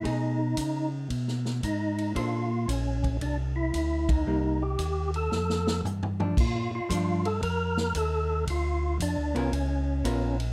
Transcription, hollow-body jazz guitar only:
0.03 A3 D#4 G#4
2.15 A#3 D4 A4 C5
4.27 G3 A#3 D#4
6.20 F3 A3 D4
6.89 F3 A3 D4
9.35 B3 F4 A#4
10.05 B3 F4 A#4

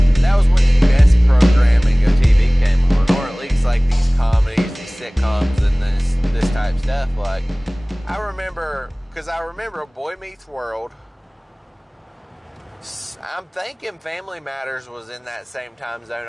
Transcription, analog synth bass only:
Already playing: F1
0.16 F1
0.99 A#1
1.83 F1
3.50 F1
5.16 C2
5.58 F1
6.83 F1
7.66 A1
8.49 F1
10.16 F1
10.58 G#1
11.23 D#1

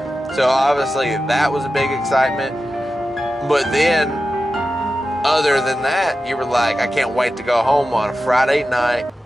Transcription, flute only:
Already playing: D#5
0.30 F5
0.79 G5
1.27 G#5
1.76 G5
2.72 F5
3.63 G5
4.11 G#5
4.56 A#5
5.04 G#5
5.53 G5
6.04 F5
7.64 D#5

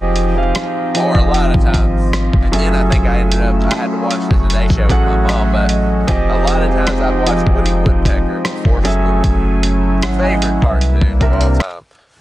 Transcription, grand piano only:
Already playing: F3 C4 G4 G#4 D#5
0.35 F3 C4 G4 G#4 F5
0.94 F3 C4 G4 G#4 D#5
2.52 F#3 C#4 G#4 A4 E5
4.89 F#3 C#4 G#4 A4 F#5 G#5
5.04 F#5
5.30 E5
5.69 D#5
6.07 F3 C4 G4 G#4 D#5
6.67 F3 C4 G4 G#4 C5
7.26 F3 C4 G4 G#4 D#5
8.84 F#3 C#4 G#4 A4 E5
10.03 C#5 F#5
10.23 D#5 G#5
10.62 B4 E5
11.20 C3 C4 D4 A#4 E5

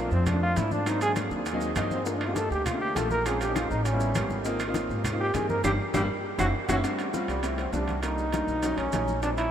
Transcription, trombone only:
0.00 A#3
0.13 C4
0.28 D4
0.43 F4
0.58 E4
0.72 D4
0.88 D#4
1.02 G#4
1.92 C4
2.07 A#3
2.17 D4
2.27 F4
2.36 A4
2.52 G4
2.66 F4
2.81 G4
2.97 A4
3.11 A#4
3.27 G#4
3.42 G4
3.57 F4
3.71 D#4
3.86 C#4
5.20 G4
5.35 G#4
5.50 A#4
5.65 G4
5.94 G4
6.40 F#4
6.69 F#4
7.29 G3
7.59 C4
7.73 D4
8.03 D#4
8.77 C#4
9.23 D4
9.37 E4

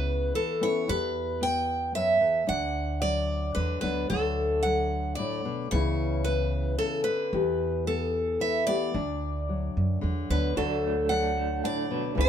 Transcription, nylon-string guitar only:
Already playing: C#3 A3 B3 E4
0.35 E3
0.61 B3 C#4 E4
0.87 E2 G4
1.41 B3
1.95 F#2
2.20 E2
2.47 D2 D4
3.02 F#3
3.56 D3
3.82 F#3 B3 D4
4.09 D2 D3 F#3 A3 F#4
4.64 F#3
5.18 A2
5.45 B2
5.71 C#3 E3 B3 C#4 E4
6.26 B3
6.79 C#3
7.06 D3
7.33 E2 G4
7.87 B3
8.40 E3
8.68 B3 G4
8.94 D2 D4
9.49 F#3
10.01 D3
10.31 F#3 B3 D4
10.56 D2 F#4
11.11 F#3
11.64 A2
11.91 B2
12.15 C#3 E3 B3 C#4 E4

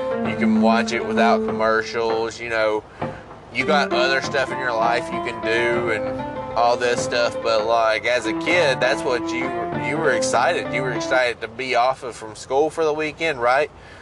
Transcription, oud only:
Already playing: C4
0.11 A#3
0.25 A3
0.71 A#3
0.86 A3
0.93 G3
1.00 A3
3.60 G4
3.91 F4
4.46 E4
4.51 D4
4.82 E4
5.12 F4
5.43 E4
5.58 D4
5.73 C4
6.19 D4
6.36 C4
6.42 C4
6.51 C4
6.57 C4
6.66 C4
6.73 C4
6.81 C4
6.89 C4
6.95 C4
7.04 C4
7.11 C4
7.19 C4
7.28 C4
7.34 C4
7.42 C4
8.24 E4
8.47 C4
8.55 D4
8.84 E4
9.44 F4
9.74 D4
9.95 A#3
10.04 C4
10.65 D4
10.95 E4

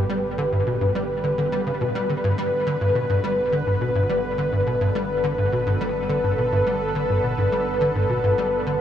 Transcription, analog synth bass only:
0.09 G3
0.38 D3
0.52 G2
0.67 B2
0.81 G2
0.95 G3
1.24 D3
1.38 D3
1.52 G3
1.67 C#3
1.81 B2
1.95 G3
2.09 D3
2.24 G2
2.38 G3
2.67 D3
2.81 G2
2.95 B2
3.09 G2
3.24 G3
3.52 D3
3.67 G2
3.81 B2
3.95 G2
4.09 G3
4.38 D3
4.52 G2
4.67 B2
4.81 G2
4.95 G3
5.24 D3
5.38 G2
5.52 B2
5.66 G2
5.81 G3
6.09 D3
6.24 G2
6.38 B2
6.52 G2
6.67 G3
6.95 D3
7.09 G2
7.24 B2
7.38 G2
7.52 G3
7.81 D3
7.95 G2
8.09 B2
8.24 G2
8.38 G3
8.66 D3

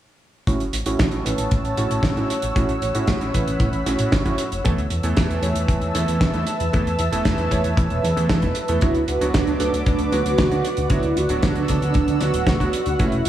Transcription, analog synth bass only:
0.47 A1
0.60 F#1
0.73 A1
0.86 A1
1.00 A1
1.12 A1
1.25 A1
1.38 A1
1.52 A1
1.64 A1
1.78 A1
1.90 A1
2.03 A1
2.17 A1
2.43 A1
2.56 A1
2.69 A1
2.82 A1
2.95 A2
3.08 A1
3.21 A1
3.35 A1
3.47 A1
3.60 A2
3.73 A1
3.86 A1
3.99 A2
4.12 F#1
4.26 F#1
4.52 F#1
4.66 E2
4.78 D2
4.91 E2
5.04 E2
5.17 E2
5.30 E2
5.43 E2
5.56 E2
5.68 E2
5.82 E2
5.95 E2
6.08 E2
6.21 E2
6.34 E2
6.60 E2
6.74 E2
6.86 E2
6.99 E2
7.12 E1
7.25 E2
7.38 E2
7.51 E2
7.64 E2
7.77 E2
7.90 E1
8.03 E2
8.17 E2
8.29 E2
8.43 E1
8.69 E2
8.82 D2
8.95 D2
9.08 D2
9.21 D2
9.35 D2
9.47 D2
9.60 D2
9.73 D2
9.87 D2
9.99 D2
10.12 D2
10.25 D2
10.39 D2
10.51 D2
10.78 D2
10.90 D2
11.04 D2
11.17 D2
11.30 D1
11.43 D2
11.56 D2
11.70 D2
11.82 D2
11.95 D1
12.08 D2
12.21 D2
12.34 D1
12.47 D2
12.60 D2
12.86 D2
13.00 F#1
13.12 E1
13.25 F#1

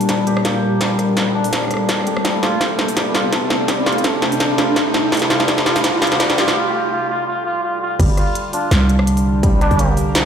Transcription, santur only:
Already playing: A#3 D4 G4
0.09 G3
0.27 G4
0.45 A#3
0.81 G3
1.35 D4
2.07 G4
2.25 G3
2.43 G4
2.61 A3
2.97 G3
3.15 G4
3.33 A3
3.69 G3
3.86 G4
4.04 A3
4.40 G3
4.58 G4
4.76 A3
5.12 G3
5.30 G4
5.48 G3
5.66 G4
5.84 G3
6.02 G4
6.20 G3
6.38 G4
7.99 G3
8.53 D4
9.43 G3
9.61 G4
9.79 A#3
10.15 G3

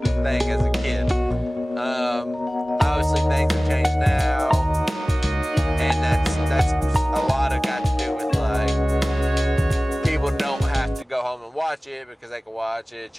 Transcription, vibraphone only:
0.03 B3 F#4 A#4 C#5
0.07 D#5
2.34 A#5
2.47 F#5
2.68 D#5
2.79 D#4 A#4 C#5 D#5
2.84 F#5
5.54 D#4 A#4 C#5 F5
5.58 G#5
7.97 D#4 A#4 C#5 F5 F#5
8.30 C#4 G#4 B4 D#5
8.34 F#5

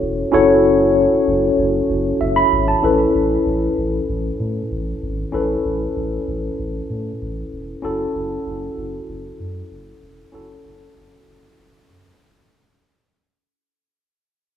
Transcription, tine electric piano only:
Already playing: C#4 E4 F#4 A4 C#5
0.32 C#4 E4 F#4 A4 C#5
2.21 E5
2.36 B5
2.68 A5
2.82 C#4 E4 A4 B4
5.32 C#4 E4 A4 B4
7.82 C#4 E4 F#4 A4
10.32 C#4 E4 F#4 A4

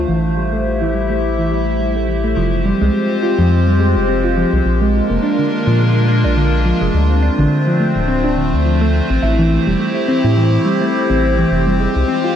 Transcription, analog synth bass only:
0.08 A1
2.37 F1
2.81 C2
3.39 F2
3.96 F1
4.53 C2
4.65 A#1
5.10 F1
5.67 A#2
6.24 A#1
6.81 F1
6.94 D2
7.39 A1
7.96 D1
8.53 D2
9.10 A1
9.23 A1
9.67 E1
10.24 A2
11.10 A1
11.51 F1
11.96 C2

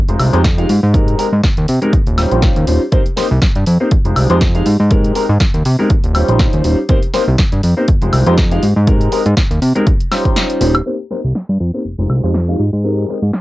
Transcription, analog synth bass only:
0.09 F1
0.20 C2
0.34 F2
0.69 G#2
0.83 G#2
1.33 G#2
1.58 D#2
1.69 C3
2.07 D#1
2.32 A#1
2.56 D#2
2.68 D#1
3.31 C2
3.56 G2
3.67 F2
3.92 F1
4.05 F1
4.16 C2
4.30 F2
4.66 G#2
4.80 G#2
5.29 G#2
5.54 D#2
5.65 C3
6.04 D#1
6.29 A#1
6.53 D#2
6.64 D#1
7.28 C2
7.52 G2
7.64 F2
7.88 F1
8.02 F1
8.13 C2
8.27 F2
8.63 G#2
8.76 G#2
9.26 G#2
9.51 D#2
9.62 C3
10.61 D#1
11.24 C2
11.49 G2
11.60 F2
11.85 F1
11.99 F1
12.10 C2
12.23 F2
12.59 G#2
12.73 G#2
13.22 G#2

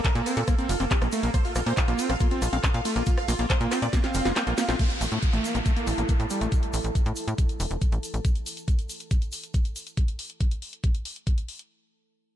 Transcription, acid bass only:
0.15 A#3
0.26 C4
0.37 C4
0.48 A#3
0.59 C4
0.80 C4
0.91 C4
1.12 A3
1.23 A#3
1.34 A#3
1.56 A#3
1.66 A#3
1.88 A#3
1.99 C4
2.10 C4
2.20 A#3
2.31 C4
2.53 C4
2.64 C4
2.85 A3
2.96 A#3
3.07 A#3
3.28 A#3
3.39 A#3
3.61 A#3
3.71 C4
3.82 C4
3.93 A#3
4.04 C4
4.25 A#3
4.36 A#3
4.47 A#3
4.58 A#3
4.69 C4
4.79 A3
5.01 A3
5.12 A3
5.33 A3
5.44 A#3
5.55 A#3
5.66 A3
5.77 A#3
5.98 A#3
6.09 A#3
6.30 G3
6.41 A3

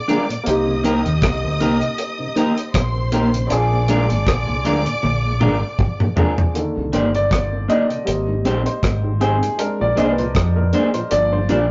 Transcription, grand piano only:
Already playing: C4 D4 F4 G#4
0.44 A#3 C4 D#4
0.49 G4
3.47 C4 D4 F4
3.53 G#4
6.16 C4 D4 F4 G#4
6.54 D3 D#3 A#3
6.94 C5
7.15 D5
7.70 D#5
8.05 G3 A#3 C4
8.66 C5
9.21 G#4
9.58 G#3 C4 D4 A#4
9.81 D5
9.98 D#5
10.11 B4
10.19 C5
10.56 A#4
10.94 C5
11.10 F3 A#3 D4 D5
11.33 C5

